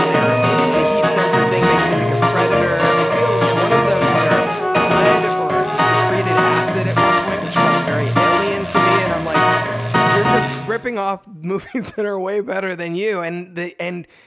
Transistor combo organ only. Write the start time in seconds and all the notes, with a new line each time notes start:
0.14 D#4 F#4 A#4
0.43 D#4 F#4 A#4
1.03 D#4 F#4 G#4
1.17 D#4 F#4 A#4
1.33 D#4 F#4 A#4
1.62 D#4 F#4 A#4
2.22 D4 F4 A#4
2.37 D4 F4 A#4
2.51 D4 F4 A#4
2.81 D4 F4 A#4
3.41 D4 F4 G#4
3.56 D4 F4 A#4
3.71 D4 F4 A#4
4.01 D4 F4 A#4
4.30 A#3 D#4 F#4
4.75 A#3 D#4 F#4
4.90 A#3 D#4 F#4
5.04 A#3 D#4 F#4
5.78 D#4 F#4 A#4
6.37 D#4 F#4 A#4
6.96 D4 F4 A#4
7.56 D4 F4 A#4
8.16 D4 F4 A#4
8.75 D4 F4 A#4
9.34 D#4 F#4 A#4
9.94 D#4 F#4 A#4
10.25 D#4 F#4 A#4